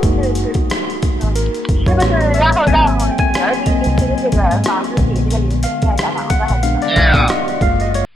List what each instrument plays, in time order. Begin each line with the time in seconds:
Already playing: tine electric piano F#4
0.03 picked electric bass F#1, tine electric piano G#3 A#3 D#4, kick, closed hi-hat
0.23 closed hi-hat
0.35 closed hi-hat
0.54 kick, closed hi-hat
0.70 cross-stick, closed hi-hat
0.90 closed hi-hat
1.02 muted picked electric bass stroke, kick, closed hi-hat
1.21 picked electric bass G#1, closed hi-hat
1.36 tine electric piano A#4, closed hi-hat
1.54 closed hi-hat
1.69 picked electric bass F#1, kick, closed hi-hat
1.86 picked electric bass F#2, tine electric piano C#5, kick, closed hi-hat
2.00 picked electric bass A1, tine electric piano G3 B3 C#4, cross-stick, closed hi-hat
2.21 closed hi-hat
2.34 tine electric piano E5, closed hi-hat
2.52 closed hi-hat
2.67 picked electric bass G#1, tine electric piano F#3 A#3 C4 G#5, kick, closed hi-hat
2.87 closed hi-hat
3.00 closed hi-hat
3.11 tine electric piano G5
3.18 tine electric piano G#5, kick, closed hi-hat
3.34 cross-stick, closed hi-hat
3.53 closed hi-hat
3.66 tine electric piano F#3 A#3 C4 D#5, muted picked electric bass stroke, kick, closed hi-hat
3.84 picked electric bass C2, closed hi-hat
3.98 kick, closed hi-hat
4.18 closed hi-hat
4.32 picked electric bass G#1, kick, closed hi-hat
4.51 picked electric bass G#2, closed hi-hat
4.64 cross-stick, closed hi-hat
4.84 closed hi-hat
4.97 picked electric bass A#1, tine electric piano D3 G#3 B3, kick, closed hi-hat
5.16 closed hi-hat
5.30 closed hi-hat
5.50 closed hi-hat
5.63 tine electric piano F5, closed hi-hat
5.82 kick, closed hi-hat
5.98 cross-stick, closed hi-hat
6.18 closed hi-hat
6.30 tine electric piano F#5, muted picked electric bass stroke, kick, closed hi-hat
6.48 picked electric bass A#1, closed hi-hat
6.63 tine electric piano G#3 B3 D4 F5, closed hi-hat
6.82 tine electric piano D5, closed hi-hat
6.96 picked electric bass B1, tine electric piano F5, kick, closed hi-hat
7.14 picked electric bass A#2, tine electric piano F#5, kick, closed hi-hat
7.28 tine electric piano D#5, cross-stick, closed hi-hat
7.48 closed hi-hat
7.61 picked electric bass F#1, tine electric piano G#3 A#3 F4 F5, kick, closed hi-hat
7.80 tine electric piano D#5, closed hi-hat
7.94 tine electric piano C#5, closed hi-hat